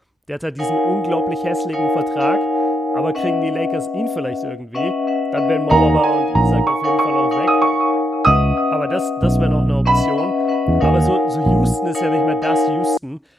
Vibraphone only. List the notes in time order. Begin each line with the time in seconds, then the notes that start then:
0.59 D#4 A#4 C#5 F5 F#5 G#5
1.73 D#4 A#4 C#5 F5 F#5 G#5
2.20 D#4 A#4 C#5 F5 F#5 G#5
3.15 C#4 B4 D#5 E5 F#5
4.75 C#4 B4 D#5 E5 F#5
5.07 C#4 B4 D#5 E5 F#5
5.37 C#4 B4 D#5 E5 F#5
5.70 D#4 A#4 C#5 F5 F#5 G#5
6.84 D#4 A#4 C#5 F5 F#5 G#5
7.31 D#4 A#4 C#5 F5 F#5 G#5
8.25 C#4 B4 D#5 E5 F#5
9.85 C#4 B4 D#5 E5 F#5
10.17 C#4 B4 D#5 E5 F#5
10.48 C#4 B4 D#5 E5 F#5
10.80 D#4 A#4 C#5 F5 F#5 G#5
11.95 D#4 A#4 C#5 F5 F#5 G#5
12.42 D#4 A#4 C#5 F5 F#5 G#5